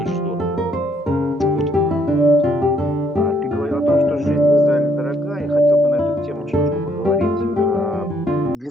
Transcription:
\new Staff \with { instrumentName = "Nylon-string guitar" } { \time 6/8 \key d \minor \tempo 4. = 57 << { f'8 a'16 bes'16 c''8 ais'8 g'16 a'16 g'16 e'16 | d'8 f'16 g'16 a'8 g'8 f'16 d'16 e'16 cis'16 | d'4. d'8. e'16 f'8 | a'8. g'16 f'8 g'4 f'8 | } \\ { f4. cis8 d8 e8 | d8 c8 d8 a8 a,8 cis8 | <d f a>2. | d16 e16 f16 g16 a16 bes16 a16 g16 f16 e16 d16 c16 | } >> }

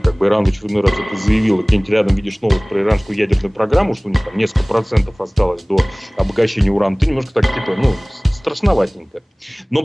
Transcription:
\new DrumStaff \with { instrumentName = "Drums" } \drummode { \time 4/4 \tempo 4 = 73 <hh bd>8 <hh bd>16 hh16 <hh bd ss>8 <hho bd>16 hh16 <hh bd>8 <hh bd>16 hh16 <hh bd ss>8 <hho bd>16 hh16 | <hh bd>8 <hh bd>16 hh16 <hh bd ss>8 <hho bd ss>16 hh16 <hh bd>8 <hh bd>16 hh16 <hh bd ss>8 <hho bd>16 hh16 | <hh bd>8 <hh bd>16 hh16 <hh bd ss>8 <hho bd>16 hh16 <hh bd>8 <hho bd>16 hh16 r4 | }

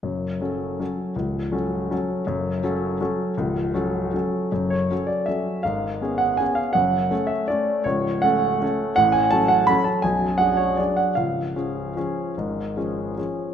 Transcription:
\new Staff \with { instrumentName = "Grand piano" } { \time 3/4 \key fis \minor \tempo 4 = 160 << { r2. | r2. | r2. | r2. |
r8 cis''4 d''8 e''4 | eis''4. fis''8 gis''8 eis''8 | fis''4. e''8 d''4 | cis''4 fis''2 |
fis''8 gis''8 a''8 fis''8 b''8 a''8 | gis''4 fis''8 cis''8 d''8 fis''8 | eis''2.~ | eis''2 r4 | } \\ { <fis,, fis,>4 <fis cis' a'>4 <fis cis' a'>4 | <cis,, cis,>4 <fis cis' a'>4 <fis cis' a'>4 | <fis,, fis,>4 <fis cis' a'>4 <fis cis' a'>4 | <cis,, cis,>4 <fis cis' a'>4 <fis cis' a'>4 |
<fis,, fis,>4 <fis cis' a'>4 <fis cis' a'>4 | <gis,, gis,>4 <b cis' gis'>4 <b cis' gis'>4 | <fis,, fis,>4 <a cis' a'>4 <a cis' a'>4 | <cis,, cis,>4 <a cis' a'>4 <a cis' a'>4 |
<a,, a,>4 <fis cis' a'>4 <fis cis' a'>4 | <b,,, b,,>4 <fis d' gis'>4 <fis d' gis'>4 | <cis,, cis,>4 <eis cis' gis'>4 <eis cis' gis'>4 | <gis,, gis,>4 <eis cis' gis'>4 <eis cis' gis'>4 | } >> }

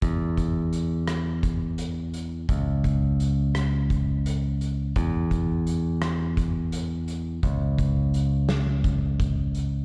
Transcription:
<<
  \new Staff \with { instrumentName = "Picked electric bass" } { \clef bass \time 7/8 \key cis \minor \tempo 4 = 85 e,2.~ e,8 | cis,2.~ cis,8 | e,2.~ e,8 | cis,2.~ cis,8 | }
  \new DrumStaff \with { instrumentName = "Drums" } \drummode { \time 7/8 <hh bd>8 <hh bd>8 hh8 <hh ss>8 <hh bd>8 hh8 hh8 | <hh bd>8 <hh bd>8 hh8 <hh ss>8 <hh bd>8 hh8 hh8 | <hh bd>8 <hh bd>8 hh8 <hh ss>8 <hh bd>8 hh8 hh8 | <hh bd>8 <hh bd>8 hh8 <hh sn>8 <hh bd>8 <hh bd>8 hh8 | }
>>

